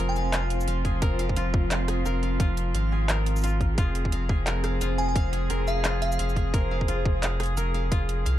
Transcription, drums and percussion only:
0.16 shaker
0.33 clap, closed hi-hat
0.50 closed hi-hat
0.61 shaker
0.68 closed hi-hat
0.85 kick, closed hi-hat
1.02 kick, closed hi-hat
1.19 closed hi-hat
1.29 kick
1.36 closed hi-hat
1.54 kick
1.71 clap, closed hi-hat
1.88 cross-stick, closed hi-hat
2.06 shaker
2.23 closed hi-hat
2.40 kick, closed hi-hat
2.57 closed hi-hat
2.75 closed hi-hat
3.09 clap, closed hi-hat
3.26 closed hi-hat
3.36 shaker
3.38 shaker
3.41 closed hi-hat, shaker
3.44 shaker
3.47 shaker
3.49 shaker
3.61 kick, closed hi-hat
3.78 kick, closed hi-hat
3.95 closed hi-hat
4.05 kick
4.12 closed hi-hat
4.29 kick
4.47 clap, closed hi-hat
4.64 cross-stick, closed hi-hat
4.81 closed hi-hat, shaker
4.98 closed hi-hat
5.16 kick, closed hi-hat
5.33 closed hi-hat
5.50 closed hi-hat
5.67 shaker
5.85 clap, closed hi-hat
6.02 closed hi-hat
6.12 shaker
6.19 closed hi-hat
6.29 shaker
6.36 kick, closed hi-hat
6.54 kick, closed hi-hat
6.81 kick
6.88 closed hi-hat
7.06 kick
7.23 clap, closed hi-hat
7.40 cross-stick, closed hi-hat
7.43 closed hi-hat
7.46 closed hi-hat
7.57 closed hi-hat, shaker
7.74 closed hi-hat
7.92 kick, closed hi-hat
8.09 closed hi-hat
8.26 closed hi-hat

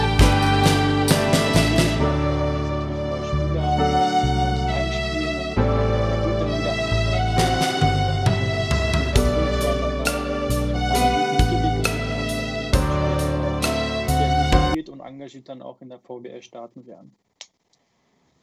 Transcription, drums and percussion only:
0.19 kick, snare, tambourine
0.42 tambourine
0.64 snare, tambourine
1.08 snare, tambourine
1.33 snare
1.53 snare, tambourine
1.76 snare, tambourine
7.38 snare
7.61 snare
7.81 high tom
8.26 mid tom
8.71 floor tom
8.94 floor tom
9.16 kick, closed hi-hat
9.61 closed hi-hat
10.05 cross-stick, closed hi-hat
10.50 closed hi-hat
10.95 closed hi-hat
11.39 kick, closed hi-hat
11.84 cross-stick, closed hi-hat
12.29 closed hi-hat
12.73 kick, closed hi-hat
13.19 closed hi-hat
13.62 cross-stick, closed hi-hat
14.08 closed hi-hat
14.52 kick, high tom

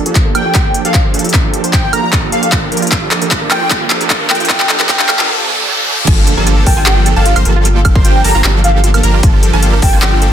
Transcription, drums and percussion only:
0.06 closed hi-hat
0.15 kick, clap, closed hi-hat
0.35 closed hi-hat, high woodblock
0.55 kick, clap, closed hi-hat
0.74 closed hi-hat
0.85 closed hi-hat
0.94 kick, clap, closed hi-hat
1.14 closed hi-hat
1.19 closed hi-hat
1.24 closed hi-hat
1.29 closed hi-hat
1.34 kick, clap, closed hi-hat
1.54 closed hi-hat
1.64 closed hi-hat
1.73 kick, clap, closed hi-hat
1.93 closed hi-hat, high woodblock
2.13 kick, clap, closed hi-hat
2.32 closed hi-hat
2.43 closed hi-hat
2.52 kick, clap, closed hi-hat
2.72 closed hi-hat
2.77 closed hi-hat
2.82 closed hi-hat
2.87 closed hi-hat
2.92 kick, clap, closed hi-hat
3.11 clap, closed hi-hat
3.22 closed hi-hat
3.31 kick, clap, closed hi-hat
3.51 clap, closed hi-hat, high woodblock
3.71 kick, clap, closed hi-hat
3.90 clap, closed hi-hat
4.01 closed hi-hat
4.10 kick, clap, closed hi-hat
4.30 clap, closed hi-hat
4.35 closed hi-hat
4.40 closed hi-hat
4.45 closed hi-hat
4.50 kick, clap, closed hi-hat
4.60 clap
4.69 clap, closed hi-hat
4.80 clap, closed hi-hat
4.89 kick, clap, closed hi-hat
4.99 clap
5.09 clap, closed hi-hat, high woodblock
5.19 clap
6.07 kick, closed hi-hat, crash
6.27 closed hi-hat
6.47 closed hi-hat
6.66 kick, open hi-hat
6.86 clap, closed hi-hat
7.06 closed hi-hat
7.26 closed hi-hat
7.36 closed hi-hat, high woodblock
7.45 closed hi-hat
7.65 closed hi-hat
7.85 kick, closed hi-hat, high woodblock
7.95 kick
8.05 closed hi-hat
8.24 open hi-hat
8.44 clap, closed hi-hat
8.64 closed hi-hat
8.84 closed hi-hat
8.94 closed hi-hat, high woodblock
9.03 closed hi-hat
9.23 kick, closed hi-hat
9.43 closed hi-hat
9.63 closed hi-hat
9.82 kick, open hi-hat
10.02 clap, closed hi-hat
10.22 closed hi-hat

